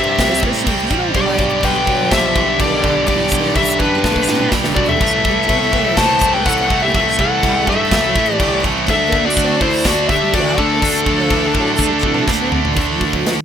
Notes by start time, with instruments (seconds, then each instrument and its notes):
Already playing: picked electric bass G2, distorted electric guitar C3 G3 C4, lead electric guitar G4 E5
0.18 picked electric bass C2, distorted electric guitar C3 G3 C4, kick, snare, crash
0.41 picked electric bass A2, distorted electric guitar C3 G3 C4, kick, crash
0.67 picked electric bass C2, distorted electric guitar C3 G3 C4, kick, crash
0.90 picked electric bass A1, distorted electric guitar C3 G3 C4, kick, crash
1.14 picked electric bass B1, distorted electric guitar G2 D3 G3, lead electric guitar G4 D5, kick, crash
1.38 distorted electric guitar G2 D3 G3, kick, crash
1.63 picked electric bass B1, distorted electric guitar G2 D3 G3, lead electric guitar B4 G5, kick, crash
1.86 picked electric bass B1, distorted electric guitar G2 D3 G3, kick, crash
2.10 picked electric bass B1, distorted electric guitar G2 D3 G3, lead electric guitar G4 E5, kick, snare, crash
2.34 picked electric bass B1, distorted electric guitar G2 D3 G3, kick, crash
2.58 picked electric bass B1, distorted electric guitar G2 D3 G3, lead electric guitar G4 D5, kick, crash
2.82 picked electric bass B1, distorted electric guitar G2 D3 G3, kick, crash
3.07 picked electric bass B1, distorted electric guitar G2 D3 G3, lead electric guitar G4 D5, kick, crash
3.31 picked electric bass B1, distorted electric guitar G2 D3 G3, kick, crash
3.55 picked electric bass B1, distorted electric guitar G2 D3 G3, lead electric guitar G4 E5, kick, crash
3.79 picked electric bass F#2, distorted electric guitar G2 D3 G3, lead electric guitar D4 B4, kick, crash
4.03 picked electric bass B1, distorted electric guitar G2 D3 G3, kick, snare
4.16 kick
4.27 distorted electric guitar G2 D3 G3, picked electric bass A2, snare
4.40 mid tom
4.51 picked electric bass B1, distorted electric guitar G2 D3 G3, kick, snare
4.64 snare
4.75 picked electric bass B1, distorted electric guitar G2 D3 G3, lead electric guitar F#4 D5, kick
4.89 lead electric guitar A4 E5, floor tom
5.00 picked electric bass C2, distorted electric guitar A2 E3 A3, kick, crash
5.24 distorted electric guitar A2 E3 A3, kick, crash
5.49 picked electric bass C2, distorted electric guitar A2 E3 A3, kick, crash
5.73 picked electric bass C2, distorted electric guitar A2 E3 A3, kick, crash
5.97 picked electric bass C2, distorted electric guitar A2 E3 A3, lead electric guitar C5 A5, kick, snare, crash
6.21 picked electric bass C2, distorted electric guitar A2 E3 A3, kick, crash
6.34 lead electric guitar B4 G5
6.45 picked electric bass C2, distorted electric guitar A2 E3 A3, lead electric guitar A4 F#5, kick, crash
6.70 picked electric bass C2, distorted electric guitar A2 E3 A3, kick, crash
6.82 lead electric guitar G4 E5
6.94 picked electric bass C2, distorted electric guitar A2 E3 A3, lead electric guitar A4 E5, kick, crash
7.19 picked electric bass C2, distorted electric guitar A2 E3 A3, lead electric guitar A4 F#5, kick, crash
7.43 picked electric bass C2, distorted electric guitar A2 E3 A3, kick, crash
7.67 picked electric bass G2, distorted electric guitar A2 E3 A3, lead electric guitar A4 E5, kick, crash
7.91 picked electric bass C2, distorted electric guitar A2 E3 A3, kick, snare, crash
8.15 distorted electric guitar A2 E3 A3, picked electric bass A2, kick, crash
8.33 lead electric guitar G4 D5
8.38 picked electric bass C2, distorted electric guitar A2 E3 A3, kick, crash
8.63 picked electric bass C2, distorted electric guitar A2 E3 A3, kick, crash
8.87 picked electric bass D2, distorted electric guitar D3 A3 D4, lead electric guitar A4 E5, kick, crash
9.11 distorted electric guitar D3 A3 D4, kick, crash
9.26 lead electric guitar F#4 D5
9.37 picked electric bass D2, distorted electric guitar D3 A3 D4, kick, crash
9.61 picked electric bass D2, distorted electric guitar D3 A3 D4, lead electric guitar E4 C5, kick, crash
9.85 picked electric bass D2, distorted electric guitar D3 A3 D4, lead electric guitar F#4 D5, kick, snare, crash
10.08 picked electric bass D2, distorted electric guitar D3 A3 D4, lead electric guitar G4 E5, kick, crash
10.33 picked electric bass D2, distorted electric guitar D3 A3 D4, lead electric guitar F#4 D5, kick, crash
10.56 picked electric bass D2, distorted electric guitar D3 A3 D4, lead electric guitar D4 A4, kick, crash
10.81 picked electric bass D2, distorted electric guitar D3 A3 D4, kick, crash
11.06 picked electric bass D2, distorted electric guitar D3 A3 D4, kick, crash
11.30 picked electric bass D2, distorted electric guitar D3 A3 D4, kick, crash
11.54 picked electric bass A2, distorted electric guitar D3 A3 D4, kick, crash
11.78 picked electric bass D2, distorted electric guitar D3 A3 D4, kick, high tom
12.03 picked electric bass C3, distorted electric guitar D3 A3 D4, kick
12.14 mid tom
12.26 picked electric bass D2, distorted electric guitar D3 A3 D4, kick, snare
12.51 picked electric bass D2, distorted electric guitar D3 A3 D4, floor tom
12.65 floor tom
12.76 picked electric bass D2, distorted electric guitar D3 A3 D4, kick, crash
13.01 picked electric bass D2, kick, crash
13.13 kick
13.25 picked electric bass D2, snare, crash